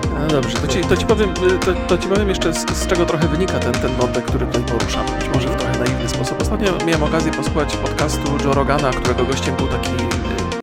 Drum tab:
HH |x-xxx-xxxxxxx-xx|x-xxxxxxxxxxxxxx|x-xxx-xxxxxxx-xx|x-xxx-xxxxxxx-xx|
CP |----x-------x---|----x-------x---|----x-------x---|----x-------x---|
BD |o---o---o---o---|o---o---o---o---|o---o---o---o---|o---o---o---o---|

HH |x-xxx-xxxxxxx-xx|
CP |----x-------x---|
BD |o---o---o---o---|